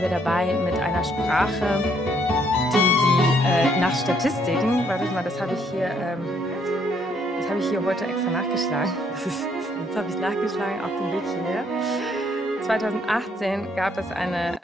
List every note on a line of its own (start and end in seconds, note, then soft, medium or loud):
0.00 0.12 F#4 medium
0.00 0.14 E5 medium
0.04 0.12 F#2 medium
0.04 0.12 A3 medium
0.15 0.20 D5 medium
0.26 0.34 F#2 medium
0.26 0.34 A3 medium
0.26 0.34 F#4 medium
0.26 0.75 C#5 medium
0.48 0.57 F#2 medium
0.48 0.58 A3 medium
0.48 0.56 F#4 medium
0.72 0.80 D2 medium
0.72 0.81 A3 medium
0.72 0.80 F#4 medium
0.72 1.06 A4 medium
0.94 1.03 D2 medium
0.94 1.03 A3 medium
0.94 1.02 F#4 medium
1.07 1.42 F#5 medium
1.17 1.25 C#2 medium
1.17 1.25 A3 medium
1.17 1.26 E4 medium
1.39 1.47 C#2 medium
1.39 1.48 A3 medium
1.39 1.48 E4 medium
1.39 1.63 E5 medium
1.61 1.70 D2 medium
1.61 1.69 A3 medium
1.61 1.70 F#4 medium
1.61 1.96 D5 loud
1.83 1.93 D2 medium
1.83 1.92 A3 medium
1.83 1.91 F#4 medium
1.97 2.08 B4 medium
2.06 2.14 D2 medium
2.06 2.15 A3 medium
2.06 2.14 F#4 medium
2.06 2.31 F#5 loud
2.29 2.37 D2 medium
2.29 2.37 A3 medium
2.29 2.37 F#4 medium
2.29 2.52 A5 loud
2.51 2.89 B2 medium
2.51 2.61 B5 loud
2.73 2.84 G#3 medium
2.73 2.84 F#4 medium
2.73 2.99 C#6 loud
2.95 3.33 C3 medium
2.95 3.19 C6 loud
3.18 3.29 G#3 medium
3.18 3.29 F#4 medium
3.18 3.41 A#5 loud
3.40 3.78 C#3 medium
3.40 3.66 G#5 loud
3.63 3.74 C#4 medium
3.63 3.74 F4 medium
3.63 3.88 F#5 loud
3.85 4.24 B2 medium
3.85 4.09 G#5 loud
4.07 4.19 C#4 medium
4.07 4.19 F4 medium
4.31 4.70 A#2 medium
4.31 4.64 C#5 medium
4.53 4.65 C#4 medium
4.53 4.66 F#4 medium
4.67 4.79 G#5 medium
4.77 5.17 B2 medium
4.77 5.04 F#5 medium
5.01 5.13 D#4 medium
5.01 5.13 F#4 medium
5.01 5.25 D#5 medium
5.25 5.65 C#3 medium
5.25 5.72 C#5 medium
5.48 5.61 A#3 medium
5.48 5.60 F#4 medium
5.72 6.13 C#3 medium
5.72 5.98 D#4 medium
5.96 6.08 G#3 medium
5.96 6.19 C#4 medium
6.20 6.62 F#3 medium
6.20 6.57 C#4 medium
6.20 6.42 A#4 medium
6.20 6.43 C#5 soft
6.43 6.65 A#4 soft
6.43 6.65 C#5 soft
6.55 6.92 G#4 medium
6.66 7.07 F#3 medium
6.66 6.88 A#4 soft
6.66 6.89 C#5 soft
6.89 7.14 F#4 medium
6.89 7.12 A#4 soft
6.89 7.12 C#5 soft
7.12 7.53 C#4 medium
7.12 7.50 F4 medium
7.12 7.33 B4 medium
7.12 7.35 C#5 medium
7.34 7.57 B4 soft
7.34 7.58 C#5 soft
7.48 7.59 D#4 medium
7.58 7.98 F#3 medium
7.58 7.67 C#4 medium
7.58 7.80 A#4 medium
7.58 7.80 C#5 medium
7.80 8.05 A#3 medium
7.80 8.02 A#4 medium
7.80 8.02 C#5 medium
8.03 8.37 B3 medium
8.03 8.43 B3 medium
8.03 8.25 B4 medium
8.03 8.25 D#5 medium
8.25 8.48 B4 medium
8.25 8.48 D#5 medium
8.38 8.74 F4 medium
8.48 8.88 B3 medium
8.48 8.69 B4 medium
8.48 8.70 D#5 medium
8.70 8.96 D#4 medium
8.70 8.93 B4 soft
8.70 8.93 D#5 soft
8.94 9.34 C#4 medium
8.94 9.40 C#4 medium
8.94 9.16 A#4 medium
8.94 9.17 F#5 soft
9.17 9.39 A#4 soft
9.17 9.40 F#5 soft
9.39 9.80 C#4 soft
9.39 9.51 D#4 medium
9.39 9.65 G#4 medium
9.39 9.62 F5 soft
9.53 9.63 F4 medium
9.63 9.78 C#4 soft
9.63 9.86 A#4 soft
9.63 9.86 F5 soft
9.76 9.87 D#4 medium
9.87 10.26 F#3 medium
9.87 10.20 C#4 medium
9.87 10.09 A#4 soft
9.87 10.09 F#5 soft
10.10 10.32 A#4 soft
10.10 10.32 F#5 soft
10.21 10.57 G#4 medium
10.31 10.72 F#3 medium
10.31 10.54 A#4 soft
10.31 10.54 F#5 soft
10.55 10.77 F#4 medium
10.55 10.77 A#4 soft
10.55 10.77 F#5 soft
10.76 11.16 C#4 medium
10.76 11.14 F4 medium
10.76 11.00 B4 soft
10.76 10.99 G#5 soft
11.00 11.21 B4 soft
11.00 11.22 G#5 soft
11.12 11.24 D#4 medium
11.21 11.61 F#3 medium
11.21 11.44 C#4 medium
11.21 11.43 A#4 medium
11.21 11.44 F#5 soft
11.44 11.52 F4 medium
11.44 11.66 A#4 soft
11.44 11.66 F#5 soft
11.67 12.09 B3 medium
11.67 12.03 D#4 medium
11.67 12.08 B4 medium
11.67 12.09 F#5 medium
12.01 12.14 A#4 medium
12.12 12.60 C#4 medium
12.12 12.60 G#4 medium
12.12 12.59 B4 medium
12.12 12.57 F5 medium
12.57 13.00 F#3 soft
12.57 13.28 F#4 medium
12.57 13.31 A#4 soft
12.57 13.30 F#5 soft
13.04 13.27 G#3 medium
13.26 13.50 F#3 soft
13.52 13.99 F#2 soft
13.52 13.94 A#3 soft
13.52 13.89 C#5 medium
13.88 14.22 G#5 medium
13.96 14.42 D#2 soft
13.96 14.21 A#3 soft
13.96 14.38 C#4 soft
14.20 14.56 B3 soft
14.20 14.42 F#5 medium
14.42 14.56 C#2 soft
14.42 14.56 F4 medium
14.42 14.56 F5 medium